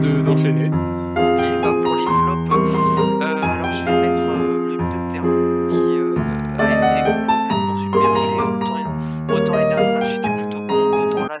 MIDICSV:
0, 0, Header, 1, 2, 480
1, 0, Start_track
1, 0, Tempo, 452489
1, 752, Time_signature, 3, 2, 24, 8
1, 9858, Tempo, 470219
1, 11888, End_track
2, 0, Start_track
2, 0, Title_t, "Grand piano"
2, 0, Program_c, 0, 0
2, 0, Control_c, 0, 64, 127
2, 0, Note_on_c, 0, 36, 67
2, 0, Note_on_c, 0, 51, 53
2, 0, Note_on_c, 0, 60, 49
2, 0, Note_on_c, 0, 67, 54
2, 0, Note_on_c, 0, 72, 82
2, 228, Note_off_c, 0, 51, 0
2, 232, Note_off_c, 0, 60, 0
2, 234, Note_off_c, 0, 67, 0
2, 275, Note_on_c, 0, 51, 50
2, 279, Note_on_c, 0, 60, 47
2, 282, Control_c, 0, 64, 0
2, 283, Note_off_c, 0, 36, 0
2, 286, Note_on_c, 0, 67, 50
2, 513, Note_off_c, 0, 72, 0
2, 715, Note_off_c, 0, 51, 0
2, 716, Note_off_c, 0, 60, 0
2, 720, Note_off_c, 0, 67, 0
2, 765, Note_on_c, 0, 41, 65
2, 973, Control_c, 0, 64, 127
2, 1221, Note_off_c, 0, 41, 0
2, 1231, Note_on_c, 0, 77, 92
2, 1242, Note_on_c, 0, 53, 53
2, 1245, Note_on_c, 0, 60, 53
2, 1249, Note_on_c, 0, 68, 55
2, 1471, Note_on_c, 0, 79, 88
2, 1474, Note_off_c, 0, 77, 0
2, 1681, Note_off_c, 0, 53, 0
2, 1683, Note_off_c, 0, 60, 0
2, 1684, Note_off_c, 0, 68, 0
2, 1716, Note_off_c, 0, 79, 0
2, 1726, Control_c, 0, 64, 0
2, 1726, Note_on_c, 0, 80, 85
2, 1735, Note_on_c, 0, 53, 50
2, 1740, Note_on_c, 0, 60, 45
2, 1742, Note_on_c, 0, 68, 51
2, 1960, Note_off_c, 0, 80, 0
2, 1965, Note_on_c, 0, 82, 93
2, 2155, Note_off_c, 0, 53, 0
2, 2157, Note_off_c, 0, 60, 0
2, 2158, Note_off_c, 0, 68, 0
2, 2191, Note_on_c, 0, 84, 102
2, 2193, Note_off_c, 0, 82, 0
2, 2207, Note_on_c, 0, 40, 62
2, 2396, Control_c, 0, 64, 127
2, 2659, Note_off_c, 0, 40, 0
2, 2665, Note_off_c, 0, 84, 0
2, 2666, Note_on_c, 0, 85, 103
2, 2679, Note_on_c, 0, 55, 51
2, 2683, Note_on_c, 0, 60, 54
2, 2688, Note_on_c, 0, 70, 54
2, 2906, Note_off_c, 0, 85, 0
2, 2911, Note_on_c, 0, 84, 90
2, 3114, Note_off_c, 0, 55, 0
2, 3117, Note_off_c, 0, 60, 0
2, 3119, Note_off_c, 0, 70, 0
2, 3151, Note_on_c, 0, 82, 86
2, 3152, Note_off_c, 0, 84, 0
2, 3159, Note_on_c, 0, 55, 49
2, 3163, Control_c, 0, 64, 0
2, 3165, Note_on_c, 0, 60, 46
2, 3169, Note_on_c, 0, 70, 55
2, 3591, Note_off_c, 0, 55, 0
2, 3594, Note_off_c, 0, 60, 0
2, 3596, Note_off_c, 0, 70, 0
2, 3629, Note_off_c, 0, 82, 0
2, 3632, Note_on_c, 0, 80, 98
2, 3639, Note_on_c, 0, 41, 66
2, 3795, Control_c, 0, 64, 127
2, 3859, Note_on_c, 0, 79, 95
2, 3861, Note_off_c, 0, 80, 0
2, 4084, Note_off_c, 0, 41, 0
2, 4093, Note_off_c, 0, 79, 0
2, 4101, Note_on_c, 0, 77, 88
2, 4111, Note_on_c, 0, 53, 50
2, 4114, Note_on_c, 0, 60, 52
2, 4115, Note_on_c, 0, 68, 56
2, 4548, Note_off_c, 0, 53, 0
2, 4550, Note_off_c, 0, 60, 0
2, 4551, Note_off_c, 0, 68, 0
2, 4595, Control_c, 0, 64, 0
2, 4601, Note_on_c, 0, 53, 50
2, 4601, Note_on_c, 0, 60, 50
2, 4610, Note_on_c, 0, 68, 51
2, 5029, Note_off_c, 0, 53, 0
2, 5029, Note_off_c, 0, 60, 0
2, 5033, Note_off_c, 0, 68, 0
2, 5081, Note_on_c, 0, 41, 70
2, 5252, Control_c, 0, 64, 127
2, 5531, Note_off_c, 0, 41, 0
2, 5540, Note_on_c, 0, 53, 53
2, 5545, Note_on_c, 0, 60, 53
2, 5550, Note_on_c, 0, 68, 58
2, 5999, Note_off_c, 0, 53, 0
2, 6001, Note_off_c, 0, 60, 0
2, 6003, Note_off_c, 0, 68, 0
2, 6046, Control_c, 0, 64, 0
2, 6057, Note_on_c, 0, 53, 50
2, 6063, Note_on_c, 0, 60, 50
2, 6066, Note_on_c, 0, 68, 56
2, 6289, Note_off_c, 0, 77, 0
2, 6486, Note_off_c, 0, 53, 0
2, 6489, Note_off_c, 0, 60, 0
2, 6491, Note_off_c, 0, 68, 0
2, 6533, Note_on_c, 0, 38, 68
2, 6732, Control_c, 0, 64, 127
2, 6986, Note_off_c, 0, 38, 0
2, 6992, Note_on_c, 0, 74, 98
2, 7004, Note_on_c, 0, 57, 52
2, 7005, Note_on_c, 0, 60, 53
2, 7009, Note_on_c, 0, 69, 61
2, 7114, Note_on_c, 0, 75, 68
2, 7115, Note_off_c, 0, 74, 0
2, 7236, Note_off_c, 0, 75, 0
2, 7238, Note_on_c, 0, 78, 86
2, 7444, Note_off_c, 0, 57, 0
2, 7445, Note_off_c, 0, 60, 0
2, 7447, Note_off_c, 0, 69, 0
2, 7482, Note_off_c, 0, 78, 0
2, 7482, Note_on_c, 0, 79, 96
2, 7493, Note_on_c, 0, 57, 45
2, 7495, Note_on_c, 0, 60, 50
2, 7497, Control_c, 0, 64, 0
2, 7500, Note_on_c, 0, 69, 51
2, 7723, Note_off_c, 0, 79, 0
2, 7727, Note_on_c, 0, 81, 98
2, 7918, Note_off_c, 0, 57, 0
2, 7919, Note_off_c, 0, 60, 0
2, 7921, Note_off_c, 0, 69, 0
2, 7955, Note_on_c, 0, 82, 98
2, 7957, Note_off_c, 0, 81, 0
2, 7961, Note_on_c, 0, 43, 65
2, 8131, Control_c, 0, 64, 127
2, 8404, Note_off_c, 0, 43, 0
2, 8411, Note_on_c, 0, 84, 102
2, 8415, Note_off_c, 0, 82, 0
2, 8419, Note_on_c, 0, 55, 49
2, 8423, Note_on_c, 0, 58, 50
2, 8427, Note_on_c, 0, 70, 56
2, 8529, Note_on_c, 0, 80, 75
2, 8532, Note_off_c, 0, 84, 0
2, 8649, Note_on_c, 0, 82, 96
2, 8652, Note_off_c, 0, 80, 0
2, 8861, Note_off_c, 0, 55, 0
2, 8864, Note_off_c, 0, 58, 0
2, 8865, Note_off_c, 0, 70, 0
2, 8895, Note_on_c, 0, 86, 101
2, 8899, Note_off_c, 0, 82, 0
2, 8907, Note_on_c, 0, 55, 46
2, 8909, Note_on_c, 0, 58, 48
2, 8912, Note_on_c, 0, 70, 55
2, 8917, Control_c, 0, 64, 0
2, 9135, Note_on_c, 0, 82, 85
2, 9144, Note_off_c, 0, 86, 0
2, 9343, Note_off_c, 0, 55, 0
2, 9344, Note_off_c, 0, 58, 0
2, 9345, Note_off_c, 0, 70, 0
2, 9376, Note_off_c, 0, 82, 0
2, 9388, Note_on_c, 0, 39, 66
2, 9564, Control_c, 0, 64, 127
2, 9849, Note_off_c, 0, 39, 0
2, 9851, Note_on_c, 0, 73, 81
2, 9862, Note_on_c, 0, 55, 48
2, 9862, Note_on_c, 0, 58, 49
2, 9870, Note_on_c, 0, 70, 56
2, 10096, Note_off_c, 0, 73, 0
2, 10100, Note_on_c, 0, 75, 76
2, 10306, Note_off_c, 0, 55, 0
2, 10306, Note_off_c, 0, 58, 0
2, 10310, Note_off_c, 0, 70, 0
2, 10345, Note_off_c, 0, 75, 0
2, 10348, Note_on_c, 0, 77, 91
2, 10354, Note_on_c, 0, 55, 45
2, 10358, Control_c, 0, 64, 0
2, 10361, Note_on_c, 0, 58, 46
2, 10365, Note_on_c, 0, 70, 50
2, 10591, Note_off_c, 0, 77, 0
2, 10592, Note_on_c, 0, 79, 89
2, 10789, Note_off_c, 0, 55, 0
2, 10792, Note_off_c, 0, 58, 0
2, 10794, Note_off_c, 0, 70, 0
2, 10822, Note_on_c, 0, 80, 90
2, 10826, Note_off_c, 0, 79, 0
2, 10831, Note_on_c, 0, 44, 58
2, 11035, Control_c, 0, 64, 127
2, 11280, Note_off_c, 0, 44, 0
2, 11283, Note_on_c, 0, 82, 86
2, 11290, Note_off_c, 0, 80, 0
2, 11290, Note_on_c, 0, 56, 43
2, 11295, Note_on_c, 0, 60, 45
2, 11297, Note_on_c, 0, 68, 51
2, 11526, Note_on_c, 0, 80, 78
2, 11528, Note_off_c, 0, 82, 0
2, 11735, Note_off_c, 0, 56, 0
2, 11738, Note_off_c, 0, 60, 0
2, 11739, Note_off_c, 0, 68, 0
2, 11774, Note_off_c, 0, 80, 0
2, 11775, Note_on_c, 0, 79, 83
2, 11784, Control_c, 0, 64, 0
2, 11784, Note_on_c, 0, 56, 44
2, 11788, Note_on_c, 0, 60, 42
2, 11792, Note_on_c, 0, 68, 48
2, 11888, Note_off_c, 0, 56, 0
2, 11888, Note_off_c, 0, 60, 0
2, 11888, Note_off_c, 0, 68, 0
2, 11888, Note_off_c, 0, 79, 0
2, 11888, End_track
0, 0, End_of_file